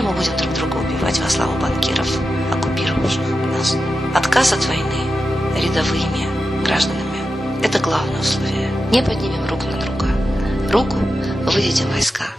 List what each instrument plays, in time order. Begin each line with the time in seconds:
Already playing: synth drone C2 G2, cello section E3 C4 G4, synth texture E5
10.01 cello section C4, synth texture E5, impact
10.71 cello section F3
11.47 cello section G#4
11.93 cello section C#4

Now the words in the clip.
мы будем друг друга убивать во славу банкиров, оккупировавших нас? Отказ от войны рядовыми гражданами– это главное условие. Не поднимем рук на друга. Руку выведем войска